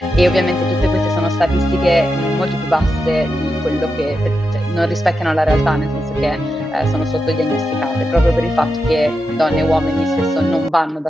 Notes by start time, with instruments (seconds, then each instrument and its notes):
Already playing: cello section F2, french horn section C4, viola section G#4, violin section G#5
0.12 double bass section G#1, cello section G#2, french horn section C4, violin section D#5, taiko
0.81 french horn section D#4, taiko
1.48 double bass section C#2, cello section C#2, french horn section C#4, viola section G#4, violin section F5 G#5
2.16 french horn section G#3
2.80 double bass section D#2, cello section D#2, french horn section A#3, viola section F#4, violin section D#5, taiko
3.27 french horn section C#4
3.72 french horn section C4
4.07 french horn section A#3
4.15 double bass section G#1, cello section G#2, french horn section G#3, viola section G#4, violin section C5
4.59 violin section G#5
4.83 violin section D#5
5.05 violin section F5
5.29 violin section D#5
5.48 double bass section C#2, cello section C#3, french horn section G#3, viola section G#4, violin section C#5 E5, taiko
5.93 cello section C#3, viola section C#4
6.15 cello section C#3, viola section G#4, taiko
6.36 cello section C#3, french horn section D#4, viola section E4
6.59 cello section C#3, viola section C#4
6.70 french horn section C#4
6.81 double bass section G#1, cello section G#2, french horn section C4, viola section G#4, violin section D#5 G#5
7.27 cello section G#2, viola section C4
7.50 cello section G#2, viola section G#4
7.72 cello section G#2, viola section D#4
7.94 cello section G#2, viola section C4
8.16 double bass section A#1, cello section A#2, french horn section A#3, viola section A#4, violin section F5, taiko
8.61 cello section A#2, viola section C#4
8.83 cello section A#2, viola section A#4, taiko
9.06 cello section A#2, viola section F4, french horn section F4, violin section C#5
9.28 cello section A#2, viola section C#4
9.41 french horn section D#4
9.48 double bass section F#1, cello section F#2, french horn section C#4, viola section A#4, violin section F#5
9.95 cello section F#2, viola section C#4
10.18 cello section F#2, viola section A#4
10.40 cello section F#2, viola section F#4
10.62 cello section F#2, viola section C#4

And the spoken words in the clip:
E ovviamente tutte queste sono statistiche mh, molto più basse di quello che cioè, non rispecchiano la realtà, nel senso che eh, sono sottodiagnosticate, proprio per il fatto che donne e uomini spesso non vanno da